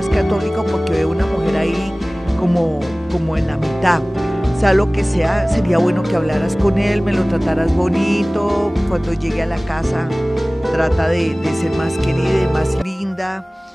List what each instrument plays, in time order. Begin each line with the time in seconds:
Already playing: alto flute G4, tine electric piano A4 C#5 F#5, string section F#5 C#6
0.09 upright bass E2, nylon-string guitar E3 G3 D4 F#4, string section G3, tine electric piano E4, kick, cross-stick, snare
0.13 tine electric piano D5 F#5
0.39 alto flute A4, snare
0.65 nylon-string guitar G3 D4 F#4, snare
0.92 alto flute G4, kick, cross-stick, snare
1.15 nylon-string guitar A2 G3 C#4, tine electric piano E4 A4 C#5, string section A4 G5 C#6
1.19 upright bass A1, nylon-string guitar E4, tine electric piano G5, kick, snare
1.45 nylon-string guitar G3 C#4 E4, snare
1.73 cross-stick, snare
2.00 nylon-string guitar F3 C4 E4, kick, snare
2.25 upright bass D2, nylon-string guitar D3, tine electric piano F3 C4 E4, kick, snare
2.55 snare
2.80 nylon-string guitar F3 C4 E4, cross-stick, snare
3.08 kick, snare
3.35 upright bass A1, nylon-string guitar A2, kick, snare
3.61 nylon-string guitar F3 C4 E4, tine electric piano G4, cross-stick, snare
3.90 tine electric piano F#4, snare
4.14 nylon-string guitar F3 A3 D4, tine electric piano G4, kick, snare
4.41 upright bass B1, nylon-string guitar B2, tine electric piano F3 A3 D4, kick, cross-stick, snare
4.71 snare
4.96 nylon-string guitar F3 A3 D4, snare
5.24 tine electric piano E5, kick, cross-stick, snare
5.50 upright bass A#1, nylon-string guitar A#2 G#3 C4 D4, tine electric piano G#3 C4 D4 D5, kick, snare
5.77 nylon-string guitar G#3 C4 D4, tine electric piano C5, snare
6.04 tine electric piano A#4, cross-stick, snare
6.31 nylon-string guitar G3 C4 E4, tine electric piano A4, kick, snare
6.59 upright bass A1, nylon-string guitar A2, tine electric piano G3 C4 E4 G4, kick, snare
6.86 tine electric piano F4, snare
7.12 nylon-string guitar G3 C4 E4, tine electric piano E4, cross-stick, snare
7.40 tine electric piano D4, kick, snare
7.67 upright bass E2, nylon-string guitar E3, tine electric piano C4, kick, snare
7.93 nylon-string guitar G3 C4 E4, tine electric piano E4, cross-stick, snare
8.21 snare
8.47 nylon-string guitar A#3 F4 A4, kick, snare
8.76 upright bass G1, nylon-string guitar G3, tine electric piano A#3 F4, kick, cross-stick, snare
9.03 snare
9.29 nylon-string guitar A#3 F4 A4, snare
9.56 kick, cross-stick, snare
9.83 upright bass C2, nylon-string guitar C3 A#3 E4 A4, tine electric piano A#3 D4 E4 G4, kick, snare
10.10 nylon-string guitar A#3 E4 A4, tine electric piano A4, snare
10.37 tine electric piano A#4, cross-stick, snare
10.62 nylon-string guitar A3 E4 G4, tine electric piano B4, kick, snare
10.88 upright bass F2, nylon-string guitar F3, string section A4 G5 E6, tine electric piano A4, kick, snare
11.18 tine electric piano G3 A3 C4 E4, snare
11.44 nylon-string guitar A3 E4 G4, tine electric piano E4, cross-stick, snare
11.72 tine electric piano G4, kick, snare
11.98 upright bass C2, nylon-string guitar C3, tine electric piano A4, kick, snare
12.17 tine electric piano A#4
12.24 nylon-string guitar A3 E4 G4, cross-stick, snare
12.35 tine electric piano A4
12.53 tine electric piano G4, snare
12.78 nylon-string guitar G3 C#4 F4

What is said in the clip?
es católico porque veo una mujer ahí como, como en la mitad. Sea lo que sea, sería bueno que hablaras con él, me lo trataras bonito, cuando llegue a la casa trata de, de ser más querida y más linda